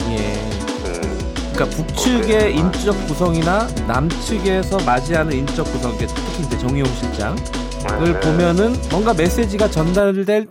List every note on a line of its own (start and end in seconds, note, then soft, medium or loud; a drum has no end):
0.00 0.15 B1 loud
0.00 0.16 A3 loud
0.00 0.17 C#4 loud
0.00 0.17 D4 medium
0.00 0.18 F#4 medium
0.00 0.17 B4 loud
0.00 0.19 B4 loud
0.00 3.73 C#5 medium
0.00 1.05 E5 loud
0.00 1.04 F#5 medium
0.00 1.00 A5 medium
0.00 0.34 B5 medium
0.00 snare loud
0.00 closed hi-hat loud
0.00 shaker medium
0.09 cross-stick soft
0.16 0.50 F#1 medium
0.16 0.58 A3 loud
0.16 0.58 C#4 medium
0.16 0.58 D4 medium
0.16 0.59 F#4 medium
0.16 0.34 B4 loud
0.16 0.59 B4 loud
0.16 open hi-hat medium
0.16 shaker soft
0.26 snare soft
0.26 closed hi-hat soft
0.34 0.50 B5 medium
0.34 snare loud
0.34 closed hi-hat loud
0.34 ride medium
0.34 shaker soft
0.43 closed hi-hat soft
0.51 0.67 B4 loud
0.51 kick loud
0.51 snare loud
0.51 closed hi-hat medium
0.51 ride medium
0.51 shaker soft
0.59 0.68 A3 medium
0.59 0.69 C#4 medium
0.59 0.69 D4 medium
0.59 0.69 F#4 medium
0.59 0.69 B4 medium
0.59 snare soft
0.59 closed hi-hat soft
0.59 shaker medium
0.69 0.84 A4 medium
0.69 snare loud
0.69 closed hi-hat loud
0.69 ride medium
0.69 shaker medium
0.77 kick medium
0.77 snare soft
0.85 0.94 F#1 medium
0.85 1.01 B4 medium
0.85 open hi-hat medium
0.85 ride medium
0.85 shaker soft
0.94 cross-stick soft
0.94 shaker medium
1.01 1.36 A1 loud
1.01 1.52 G3 medium
1.01 1.52 C#4 medium
1.01 1.52 E4 medium
1.01 1.53 F#4 medium
1.01 1.18 B4 medium
1.01 1.53 B4 loud
1.01 6.30 F#5 medium
1.01 3.74 B5 medium
1.01 kick loud
1.01 closed hi-hat loud
1.01 ride medium
1.01 crash medium
1.01 shaker medium
1.12 high bongo medium
1.20 1.35 B3 medium
1.20 kick loud
1.20 closed hi-hat medium
1.20 ride medium
1.20 shaker soft
1.37 1.53 A1 loud
1.37 1.53 E5 loud
1.37 snare loud
1.37 closed hi-hat loud
1.37 ride medium
1.37 shaker medium
1.46 cross-stick soft
1.53 1.90 E1 medium
1.53 2.37 G3 medium
1.53 2.38 C#4 medium
1.53 2.38 E4 medium
1.53 2.38 F#4 medium
1.53 1.71 B4 loud
1.53 2.39 B4 loud
1.53 open hi-hat medium
1.53 ride medium
1.63 snare soft
1.63 high bongo medium
1.71 1.87 B5 medium
1.71 closed hi-hat loud
1.71 ride loud
1.71 shaker medium
1.80 high bongo medium
1.89 2.39 A1 loud
1.89 2.04 B4 medium
1.89 kick medium
1.89 closed hi-hat medium
1.89 ride medium
1.89 high conga medium
1.89 shaker soft
1.97 closed hi-hat soft
1.97 ride soft
1.97 shaker medium
2.06 2.21 B4 medium
2.06 snare loud
2.06 closed hi-hat loud
2.06 ride medium
2.06 shaker soft
2.22 2.38 B3 medium
2.22 open hi-hat medium
2.22 ride medium
2.22 shaker soft
2.31 high conga medium
2.31 shaker medium
2.39 2.73 A1 loud
2.39 2.89 G3 loud
2.39 2.89 C#4 medium
2.39 2.89 E4 medium
2.39 2.90 F#4 medium
2.39 2.90 B4 loud
2.39 2.55 E5 loud
2.39 kick loud
2.39 closed hi-hat loud
2.39 ride medium
2.39 shaker medium
2.49 high bongo medium
2.57 2.73 B4 loud
2.57 kick loud
2.57 snare soft
2.57 closed hi-hat medium
2.57 ride medium
2.57 shaker soft
2.74 2.90 A1 loud
2.74 2.90 B5 medium
2.74 snare loud
2.74 closed hi-hat medium
2.74 ride loud
2.74 shaker medium
2.83 cross-stick soft
2.90 3.24 E1 loud
2.90 3.74 G3 medium
2.90 3.75 C#4 medium
2.90 3.75 E4 medium
2.90 3.75 F#4 medium
2.90 3.07 B4 medium
2.90 3.76 B4 loud
2.90 open hi-hat medium
3.00 snare soft
3.00 high bongo medium
3.08 3.24 B4 medium
3.08 closed hi-hat medium
3.08 ride medium
3.08 shaker soft
3.25 3.41 E1 medium
3.25 3.41 B3 medium
3.25 kick loud
3.25 closed hi-hat medium
3.25 ride medium
3.25 high conga loud
3.25 shaker soft
3.34 snare soft
3.34 closed hi-hat soft
3.34 shaker medium
3.43 3.76 A1 medium
3.43 3.58 E5 loud
3.43 snare loud
3.43 closed hi-hat loud
3.43 ride medium
3.43 shaker soft
3.52 snare medium
3.60 3.76 B4 loud
3.60 open hi-hat medium
3.60 ride medium
3.60 shaker soft
3.69 cross-stick soft
3.69 high conga loud
3.69 shaker medium
3.76 4.10 D1 loud
3.76 4.26 A3 loud
3.76 4.26 D4 medium
3.76 4.26 E4 medium
3.76 4.27 F#4 medium
3.76 4.27 B4 loud
3.76 9.22 E5 medium
3.76 3.92 B5 medium
3.76 9.22 B5 medium
3.76 kick loud
3.76 closed hi-hat loud
3.76 ride medium
3.76 shaker soft
3.86 high bongo medium
3.94 4.10 B4 medium
3.94 kick loud
3.94 closed hi-hat medium
3.94 ride medium
3.94 shaker soft
4.11 4.27 D1 loud
4.11 4.27 B4 medium
4.11 snare loud
4.11 closed hi-hat medium
4.11 ride medium
4.11 shaker medium
4.20 cross-stick soft
4.27 4.64 A1 medium
4.27 5.11 A3 loud
4.27 4.44 B3 medium
4.27 5.12 D4 medium
4.27 5.12 E4 medium
4.27 5.12 F#4 medium
4.27 5.13 B4 loud
4.27 open hi-hat medium
4.27 ride medium
4.37 snare soft
4.37 high bongo medium
4.46 4.61 E5 loud
4.46 closed hi-hat medium
4.46 ride loud
4.46 shaker soft
4.54 high bongo medium
4.63 5.13 D1 loud
4.63 4.79 B4 loud
4.63 kick medium
4.63 closed hi-hat medium
4.63 ride medium
4.63 high conga medium
4.63 shaker soft
4.71 closed hi-hat soft
4.71 ride soft
4.71 shaker medium
4.79 4.95 B5 medium
4.79 snare loud
4.79 closed hi-hat medium
4.79 ride loud
4.79 shaker soft
4.97 5.13 B4 medium
4.97 open hi-hat medium
4.97 ride medium
4.97 shaker soft
5.05 high conga medium
5.05 shaker medium
5.13 5.47 D1 loud
5.13 5.63 A3 loud
5.13 5.63 D4 medium
5.13 5.64 E4 medium
5.13 5.64 F#4 medium
5.13 5.30 B4 medium
5.13 5.64 B4 loud
5.13 kick loud
5.13 closed hi-hat medium
5.13 ride loud
5.13 shaker medium
5.23 high bongo medium
5.31 5.47 B3 medium
5.31 kick loud
5.31 snare soft
5.31 closed hi-hat medium
5.31 ride medium
5.31 shaker soft
5.48 5.64 D1 loud
5.48 5.64 E5 loud
5.48 snare loud
5.48 closed hi-hat loud
5.48 ride medium
5.48 shaker medium
5.57 cross-stick soft
5.64 5.99 A1 medium
5.64 6.33 A3 medium
5.64 6.33 D4 medium
5.64 6.33 E4 medium
5.64 6.34 F#4 medium
5.64 5.82 B4 loud
5.64 6.34 B4 loud
5.64 open hi-hat medium
5.64 shaker soft
5.74 snare soft
5.74 closed hi-hat soft
5.74 high bongo medium
5.83 5.98 B5 medium
5.83 closed hi-hat medium
5.83 ride medium
5.83 shaker soft
5.99 6.15 A1 medium
5.99 6.16 B4 medium
5.99 kick loud
5.99 closed hi-hat medium
5.99 ride medium
5.99 high bongo soft
5.99 high conga loud
5.99 shaker soft
6.08 snare soft
6.08 closed hi-hat soft
6.08 shaker medium
6.17 6.50 F#1 medium
6.17 6.33 B4 medium
6.17 snare loud
6.17 closed hi-hat medium
6.17 ride medium
6.17 shaker soft
6.25 snare medium
6.25 ride medium
6.30 snare medium
6.30 ride medium
6.34 6.50 B3 medium
6.34 10.01 C#5 medium
6.34 open hi-hat medium
6.34 ride medium
6.34 shaker soft
6.43 cross-stick soft
6.43 high conga medium
6.43 shaker medium
6.50 6.84 F#1 loud
6.50 7.00 B3 loud
6.50 7.00 C#4 medium
6.50 7.01 E4 loud
6.50 7.01 F#4 medium
6.50 6.67 B4 medium
6.50 7.02 B4 loud
6.50 kick loud
6.50 closed hi-hat loud
6.50 ride loud
6.50 shaker medium
6.60 high bongo medium
6.69 6.84 B3 medium
6.69 kick loud
6.69 closed hi-hat medium
6.69 ride medium
6.69 shaker soft
6.85 7.01 F#1 loud
6.85 7.01 E5 loud
6.85 snare loud
6.85 closed hi-hat medium
6.85 ride medium
6.85 shaker medium
6.95 cross-stick soft
7.01 7.39 C#2 medium
7.01 7.86 B3 loud
7.01 7.86 C#4 medium
7.01 7.87 E4 medium
7.01 7.87 F#4 medium
7.01 7.19 B4 loud
7.01 7.87 B4 loud
7.01 open hi-hat medium
7.01 ride medium
7.12 snare soft
7.12 high bongo medium
7.20 7.35 B5 medium
7.20 closed hi-hat medium
7.20 ride medium
7.20 shaker medium
7.29 high bongo medium
7.37 7.87 F#1 loud
7.37 7.53 B4 medium
7.37 kick medium
7.37 closed hi-hat medium
7.37 ride medium
7.37 high conga medium
7.37 shaker soft
7.46 closed hi-hat soft
7.46 ride soft
7.46 shaker medium
7.54 7.70 B4 medium
7.54 snare loud
7.54 closed hi-hat medium
7.54 ride medium
7.54 shaker medium
7.71 7.87 B3 medium
7.71 open hi-hat medium
7.71 ride medium
7.71 shaker soft
7.80 high conga medium
7.80 shaker medium
7.87 8.22 F#1 loud
7.87 8.37 B3 loud
7.87 8.38 C#4 medium
7.87 8.38 E4 medium
7.87 8.38 F#4 medium
7.87 8.39 B4 loud
7.87 8.04 E5 loud
7.87 kick loud
7.87 closed hi-hat loud
7.87 ride loud
7.87 shaker medium
7.97 high bongo medium
8.06 8.22 B4 loud
8.06 kick loud
8.06 snare soft
8.06 closed hi-hat medium
8.06 ride medium
8.06 shaker soft
8.23 8.38 F#1 loud
8.23 8.38 B5 medium
8.23 snare loud
8.23 closed hi-hat medium
8.23 ride medium
8.23 shaker medium
8.32 cross-stick soft
8.39 8.73 C#2 medium
8.39 9.23 B3 medium
8.39 9.23 C#4 medium
8.39 9.24 E4 medium
8.39 9.24 F#4 medium
8.39 8.56 B4 medium
8.39 9.24 B4 loud
8.39 open hi-hat medium
8.49 snare soft
8.49 high bongo medium
8.57 8.73 B4 medium
8.57 closed hi-hat medium
8.57 ride medium
8.57 shaker medium
8.74 8.90 C#2 medium
8.74 8.90 B3 medium
8.74 kick loud
8.74 closed hi-hat medium
8.74 ride medium
8.74 high conga medium
8.74 shaker soft
8.83 snare soft
8.83 closed hi-hat soft
8.83 shaker medium
8.91 9.24 F#1 medium
8.91 9.07 E5 loud
8.91 snare loud
8.91 closed hi-hat medium
8.91 ride medium
8.91 shaker medium
9.00 snare medium
9.09 9.25 B4 loud
9.09 open hi-hat medium
9.09 ride medium
9.09 shaker soft
9.17 cross-stick soft
9.17 high conga medium
9.17 shaker medium
9.24 9.59 B1 loud
9.24 9.74 A3 loud
9.24 9.75 C#4 medium
9.24 9.75 D4 medium
9.24 9.75 F#4 medium
9.24 9.76 B4 loud
9.24 10.01 A5 medium
9.24 9.41 B5 medium
9.24 kick loud
9.24 closed hi-hat loud
9.24 ride medium
9.24 shaker medium
9.34 high bongo medium
9.43 9.59 B4 medium
9.43 kick loud
9.43 closed hi-hat medium
9.43 ride medium
9.43 shaker soft
9.60 9.75 B1 loud
9.60 9.75 B4 medium
9.60 snare loud
9.60 closed hi-hat loud
9.60 ride medium
9.60 shaker medium
9.69 cross-stick soft
9.76 10.01 F#1 loud
9.76 10.01 A3 medium
9.76 9.92 B3 medium
9.76 10.01 C#4 medium
9.76 10.01 D4 medium
9.76 10.01 F#4 medium
9.76 10.01 B4 loud
9.76 open hi-hat medium
9.76 ride medium
9.86 snare soft
9.86 high bongo medium
9.94 10.01 E5 loud
9.94 closed hi-hat loud
9.94 ride medium
9.94 shaker medium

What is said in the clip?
예. 음. 그러니까 북측의 인적 구성이나 남측에서 맞이하는 인적 구성, 특히 이제 정의용 실장을 네. 보면은 뭔가 메시지가 전달될